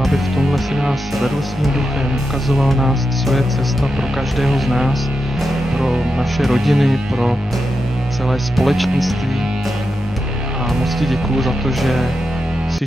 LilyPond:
<<
  \new Staff \with { instrumentName = "Distorted electric guitar" } { \clef bass \time 4/4 \key cis \minor \tempo 4 = 56 fis,8 gis,4 cis,4 b,4 cis,8 | cis,4 e,4 gis,4 b,4 | fis,8 gis,4 cis,8 e,8 cis,8 e,4 | }
  \new Staff \with { instrumentName = "Distorted electric guitar" } { \clef bass \time 4/4 \key cis \minor fis,8 gis,4 cis,4 b,4 cis,8 | cis,4 e,4 gis,4 b,4 | fis,8 gis,4 cis,8 e,8 cis,8 e,4 | }
  \new Staff \with { instrumentName = "Fingered electric bass" } { \clef bass \time 4/4 \key cis \minor fis,,8 gis,,4 cis,,4 b,,4 cis,,8 | cis,,4 e,,4 gis,,4 b,,4 | fis,,8 gis,,4 cis,,8 e,,8 cis,,8 e,,4 | }
  \new DrumStaff \with { instrumentName = "Drums" } \drummode { \time 4/4 <hho bd>8 bd8 <hho sn>8 bd8 hho8 bd8 <hho sn>8 bd8 | <hho bd>4 <hho sn>4 <hho bd>4 <hho sn>4 | <hho bd>8 bd8 <hho sn>8 bd8 <hho bd>4 <hho sn>4 | }
>>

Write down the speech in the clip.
aby v tomhle si nás vedl svým duchem, ukazoval nás, co je cesta pro každého z nás, pro naše rodiny, pro celé společenství. A moc ti děkuju za to, že jsi